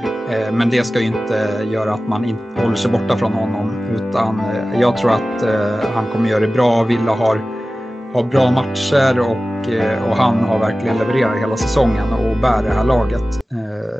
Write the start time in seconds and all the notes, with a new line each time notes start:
Already playing: G5
0.03 A3 C4 E4 G4 B4
1.11 A3 C4 E4 G4 B4
2.56 G2 G3 B3 D4 E4 G4 B4
4.38 E5 A5
4.74 D5 G5
4.95 B4 E5 A5
5.09 A#3 C#4 F4 G#4 C5 G5
5.31 F5
5.46 D#5
5.81 A3 C4 E4 G4 B4
6.89 A3 C4 E4 G4 A4
8.34 G2 G3 B3 D4 E4 G4 B4
9.79 G2 B3 D4 E4 G4 B4 E5
10.01 D5
10.16 D5
10.37 E5
10.52 G5
10.87 A#3 C#4 F4 G#4 A#4 G#5
10.96 C5
11.09 A#5
11.25 A#5
11.59 A1 A3 C4 E4 G4 B4
12.68 A1 A3 C4 E4 G4 B4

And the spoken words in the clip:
Eh, men det ska ju inte göra att man inte håller sig borta från honom, utan eh, jag tror att eh, han kommer göra det bra. Villa har, har bra matcher och, och han har verkligen levererat hela säsongen och bär det här laget.